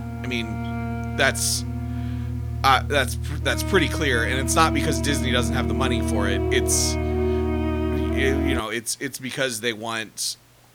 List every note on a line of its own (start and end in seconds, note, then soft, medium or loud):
0.00 8.60 D#2 medium
0.00 8.60 A#2 medium
0.00 1.55 A#3 loud
1.54 2.96 B3 medium
3.43 8.60 A#3 medium
3.43 4.10 D#4 medium
3.79 8.60 F#4 medium
4.14 4.39 D#4 medium
4.38 5.09 E4 loud
5.00 8.60 F#5 medium
5.08 5.32 D#4 medium
5.31 6.73 E4 medium
6.00 8.60 D#5 medium
6.71 7.16 D#4 medium
7.17 8.11 D#4 loud
8.10 8.60 E4 medium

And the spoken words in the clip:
I mean, that's. Uh, that's that's pretty clear, and it's not because Disney doesn't have the money for it. It's you know, it's it's because they want